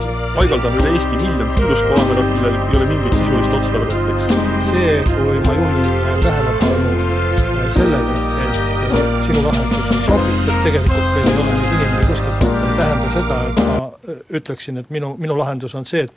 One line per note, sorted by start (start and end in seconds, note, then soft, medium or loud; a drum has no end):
0.00 0.37 A#1 medium
0.00 0.76 A#2 medium
0.00 0.16 A#3 medium
0.00 0.67 A#3 medium
0.00 0.12 D#4 medium
0.00 0.11 F4 medium
0.00 0.69 F4 medium
0.00 0.16 A#4 loud
0.00 0.47 A#4 medium
0.00 0.78 A#4 medium
0.00 0.68 D5 medium
0.00 0.78 D5 soft
0.00 0.79 F5 medium
0.00 0.79 D6 medium
0.00 closed hi-hat soft
0.41 0.76 A#1 medium
0.41 1.55 G3 medium
0.41 1.55 C4 medium
0.41 1.54 D#4 medium
0.41 1.54 G4 medium
0.41 1.55 G4 medium
0.41 kick medium
0.41 closed hi-hat soft
0.78 1.53 C2 medium
0.78 1.92 C3 soft
0.78 1.83 C4 medium
0.78 1.84 D#4 medium
0.78 3.09 G4 medium
0.78 1.85 G4 medium
0.78 3.09 C5 medium
0.78 5.40 D#5 soft
0.78 7.73 C6 medium
0.78 kick medium
0.78 closed hi-hat medium
1.19 closed hi-hat soft
1.56 1.93 G#1 medium
1.56 1.94 A#3 medium
1.56 1.94 A#4 medium
1.56 kick medium
1.56 closed hi-hat medium
1.95 2.69 G1 medium
1.95 2.70 G3 medium
1.95 3.00 C4 medium
1.95 3.09 C4 medium
1.95 3.01 D#4 medium
1.95 3.10 D#4 medium
1.95 2.70 G4 medium
1.95 2.74 G4 medium
1.95 3.02 G4 medium
1.95 snare medium
1.95 closed hi-hat medium
2.35 closed hi-hat soft
2.73 3.09 G1 medium
2.73 3.10 G3 medium
2.73 3.10 G4 medium
2.73 2.84 G4 medium
2.73 kick medium
2.73 closed hi-hat soft
3.06 3.12 F#4 medium
3.10 3.86 G#1 medium
3.10 4.24 C3 medium
3.10 3.86 G3 medium
3.10 4.18 G#3 medium
3.10 4.16 C4 medium
3.10 4.25 C4 medium
3.10 5.42 D#4 medium
3.10 4.17 D#4 medium
3.10 4.25 D#4 medium
3.10 3.86 G4 medium
3.10 3.92 G4 medium
3.10 7.73 C5 medium
3.10 kick medium
3.10 closed hi-hat medium
3.51 closed hi-hat soft
3.89 4.28 G1 medium
3.89 4.29 F3 medium
3.89 4.29 F4 medium
3.89 4.27 F4 medium
3.89 closed hi-hat medium
4.28 5.02 F1 medium
4.28 4.80 G3 medium
4.28 5.33 C4 medium
4.28 5.33 D#4 medium
4.28 4.65 G4 medium
4.28 4.80 G4 medium
4.28 4.36 G4 medium
4.28 snare medium
4.28 closed hi-hat medium
4.37 5.37 G#3 medium
4.67 5.04 G4 medium
4.67 closed hi-hat soft
5.05 5.41 G1 medium
5.05 6.19 F3 medium
5.05 6.19 A3 medium
5.05 6.19 C4 medium
5.05 6.19 F4 medium
5.05 5.85 F4 medium
5.05 kick medium
5.05 closed hi-hat medium
5.44 6.22 F1 medium
5.44 6.49 C4 medium
5.44 6.50 F4 medium
5.44 7.75 A4 medium
5.44 6.51 A4 medium
5.44 7.75 F5 medium
5.44 kick medium
5.44 closed hi-hat medium
5.84 6.14 G4 medium
5.84 closed hi-hat soft
6.15 6.22 G#4 medium
6.22 6.57 A1 medium
6.22 6.61 A3 medium
6.22 6.61 A4 medium
6.22 6.59 A4 medium
6.22 kick medium
6.22 closed hi-hat medium
6.60 7.34 F1 medium
6.60 7.77 F3 medium
6.60 7.74 A3 medium
6.60 7.65 C4 medium
6.60 7.73 C4 medium
6.60 7.77 F4 medium
6.60 7.66 F4 soft
6.60 7.80 F4 medium
6.60 6.69 B4 medium
6.60 snare medium
6.60 closed hi-hat medium
6.70 7.70 C5 medium
6.99 closed hi-hat soft
7.38 7.74 A1 medium
7.38 kick medium
7.38 closed hi-hat medium
7.76 8.50 A#1 medium
7.76 8.89 A#2 medium
7.76 9.70 G3 medium
7.76 9.67 A#3 medium
7.76 8.81 D#4 medium
7.76 9.66 D#4 medium
7.76 7.84 F4 soft
7.76 9.70 G4 medium
7.76 10.06 A#4 medium
7.76 8.91 D#5 medium
7.76 8.91 G5 medium
7.76 8.92 D#6 medium
7.76 kick medium
7.76 closed hi-hat medium
7.80 9.68 G4 medium
7.80 8.83 A#4 medium
7.84 8.85 G4 medium
8.16 closed hi-hat soft
8.53 8.89 G1 medium
8.53 closed hi-hat medium
8.90 9.71 A#1 medium
8.90 10.04 A#2 medium
8.90 8.98 C#4 medium
8.90 9.97 F4 medium
8.90 9.98 A#4 medium
8.90 10.08 D5 soft
8.90 10.08 F5 medium
8.90 10.08 D6 medium
8.94 9.99 D5 medium
8.94 snare soft
9.33 snare medium
9.52 snare medium
9.71 10.06 G1 medium
9.71 snare medium
9.90 snare medium
10.08 11.21 F1 medium
10.08 11.13 G#3 medium
10.08 11.13 C4 medium
10.08 11.13 D#4 medium
10.08 11.14 F4 medium
10.08 10.17 B4 medium
10.08 12.39 C5 medium
10.08 13.79 F5 medium
10.08 12.39 D#6 medium
10.08 kick medium
10.08 crash medium
10.18 11.18 C5 medium
10.48 10.64 A#3 medium
10.48 10.64 A#4 medium
10.48 closed hi-hat soft
10.86 11.24 C4 medium
10.86 11.24 C5 medium
10.86 kick medium
10.86 closed hi-hat soft
11.24 11.99 G#1 medium
11.24 12.29 G#3 medium
11.24 12.03 G#3 medium
11.24 12.29 C4 medium
11.24 12.30 D#4 medium
11.24 12.30 F4 medium
11.24 12.03 G#4 medium
11.24 12.30 C5 medium
11.24 snare loud
11.24 closed hi-hat medium
11.29 12.39 C4 medium
11.29 12.39 D#4 medium
11.64 closed hi-hat soft
12.03 12.38 G#1 medium
12.03 12.43 G3 medium
12.03 12.43 G4 medium
12.03 kick medium
12.03 closed hi-hat soft
12.41 13.53 A#1 medium
12.41 13.54 A#2 medium
12.41 13.26 G3 medium
12.41 13.45 G#3 medium
12.41 13.46 A#3 medium
12.41 13.46 D4 medium
12.41 13.55 D4 medium
12.41 13.47 F4 medium
12.41 13.26 G4 medium
12.41 13.79 A#4 medium
12.41 13.79 D6 medium
12.41 kick medium
12.41 closed hi-hat medium
12.45 13.47 A#4 medium
12.81 closed hi-hat medium
13.19 closed hi-hat soft
13.57 13.79 D2 medium
13.57 13.79 G#3 medium
13.57 13.79 A#3 medium
13.57 13.79 D4 medium
13.57 13.79 F4 medium
13.57 13.79 G4 medium
13.57 snare medium
13.57 closed hi-hat medium